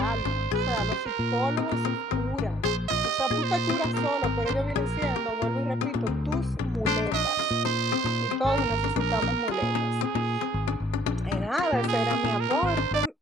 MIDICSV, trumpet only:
0, 0, Header, 1, 2, 480
1, 0, Start_track
1, 0, Tempo, 527241
1, 482, Time_signature, 4, 2, 24, 8
1, 11886, End_track
2, 0, Start_track
2, 0, Title_t, "Trumpet"
2, 0, Program_c, 0, 56
2, 13, Note_on_c, 0, 72, 92
2, 485, Note_off_c, 0, 72, 0
2, 490, Note_on_c, 0, 72, 108
2, 964, Note_on_c, 0, 70, 90
2, 977, Note_off_c, 0, 72, 0
2, 1439, Note_off_c, 0, 70, 0
2, 1445, Note_on_c, 0, 70, 83
2, 2129, Note_off_c, 0, 70, 0
2, 2402, Note_on_c, 0, 72, 108
2, 2511, Note_off_c, 0, 72, 0
2, 2624, Note_on_c, 0, 75, 123
2, 3122, Note_on_c, 0, 72, 110
2, 3136, Note_off_c, 0, 75, 0
2, 3575, Note_off_c, 0, 72, 0
2, 3581, Note_on_c, 0, 70, 98
2, 4041, Note_off_c, 0, 70, 0
2, 4055, Note_on_c, 0, 72, 88
2, 4119, Note_off_c, 0, 72, 0
2, 4200, Note_on_c, 0, 70, 89
2, 5727, Note_off_c, 0, 70, 0
2, 6255, Note_on_c, 0, 72, 107
2, 6361, Note_off_c, 0, 72, 0
2, 6497, Note_on_c, 0, 75, 127
2, 6939, Note_off_c, 0, 75, 0
2, 6965, Note_on_c, 0, 72, 111
2, 7649, Note_off_c, 0, 72, 0
2, 7695, Note_on_c, 0, 70, 102
2, 8137, Note_off_c, 0, 70, 0
2, 8185, Note_on_c, 0, 70, 106
2, 8622, Note_off_c, 0, 70, 0
2, 8658, Note_on_c, 0, 68, 89
2, 9097, Note_off_c, 0, 68, 0
2, 9134, Note_on_c, 0, 68, 85
2, 9810, Note_off_c, 0, 68, 0
2, 10578, Note_on_c, 0, 70, 91
2, 10694, Note_on_c, 0, 67, 88
2, 10708, Note_off_c, 0, 70, 0
2, 10804, Note_off_c, 0, 67, 0
2, 10817, Note_on_c, 0, 68, 106
2, 11292, Note_on_c, 0, 70, 104
2, 11306, Note_off_c, 0, 68, 0
2, 11521, Note_on_c, 0, 72, 106
2, 11534, Note_off_c, 0, 70, 0
2, 11758, Note_off_c, 0, 72, 0
2, 11780, Note_on_c, 0, 74, 110
2, 11883, Note_off_c, 0, 74, 0
2, 11886, End_track
0, 0, End_of_file